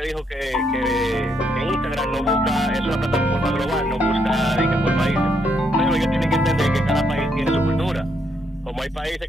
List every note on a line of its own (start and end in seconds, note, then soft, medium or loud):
0.54 2.12 G2 medium
0.54 0.73 C4 medium
0.54 2.09 D4 medium
0.54 0.73 A5 medium
0.68 0.87 A#3 medium
0.82 1.02 A#4 medium
1.12 1.31 C3 medium
1.12 1.31 F4 medium
1.40 1.60 A3 medium
1.40 1.59 C4 medium
1.40 1.59 C5 medium
1.69 1.88 D4 medium
1.69 1.88 D5 medium
1.98 2.17 A#4 medium
1.98 2.17 C5 medium
2.12 2.32 C4 medium
2.27 3.85 G2 medium
2.27 2.46 A3 medium
2.27 3.82 F4 medium
2.27 2.46 E5 medium
2.41 2.60 G3 medium
2.56 2.75 A4 medium
2.85 3.04 C3 medium
2.85 3.04 E4 medium
3.13 3.33 F3 medium
3.13 3.33 C4 medium
3.13 3.32 A#4 medium
3.42 3.61 D4 medium
3.42 3.61 C5 medium
3.71 3.90 G4 medium
3.71 3.91 A#4 medium
3.86 3.99 A3 medium
4.00 5.58 G2 medium
4.00 4.19 A3 medium
4.00 4.19 E4 medium
4.00 5.55 F4 medium
4.00 4.19 F5 loud
4.14 4.34 G3 medium
4.29 4.48 E3 medium
4.29 4.48 A4 medium
4.43 4.62 D3 medium
4.58 4.77 C3 medium
4.58 4.77 E4 medium
4.58 4.77 F5 medium
4.87 5.06 F3 medium
4.87 5.06 C4 medium
4.87 5.06 C5 medium
5.15 5.34 G3 medium
5.15 5.35 D4 medium
5.15 5.35 D5 medium
5.44 5.63 D3 medium
5.44 5.63 G4 medium
5.44 5.64 C5 medium
5.58 5.78 A3 medium
5.73 7.31 G2 medium
5.73 5.92 C4 medium
5.73 7.28 E4 medium
5.73 5.92 E4 medium
5.73 5.93 A5 medium
5.87 6.07 A3 medium
6.02 6.21 E3 medium
6.02 6.21 C5 medium
6.16 6.35 D3 medium
6.31 6.50 C3 medium
6.31 6.50 E4 medium
6.31 6.50 A5 medium
6.60 6.79 F3 medium
6.60 6.79 C4 medium
6.60 6.79 D5 medium
6.89 7.08 A3 medium
6.89 7.08 D4 medium
6.89 7.08 E5 medium
7.18 7.37 D3 medium
7.18 7.36 A4 medium
7.18 7.37 D5 medium
7.32 7.51 C4 medium
7.46 7.74 G2 medium
7.46 7.73 E3 medium
7.46 7.73 E4 medium
7.46 7.74 A#4 medium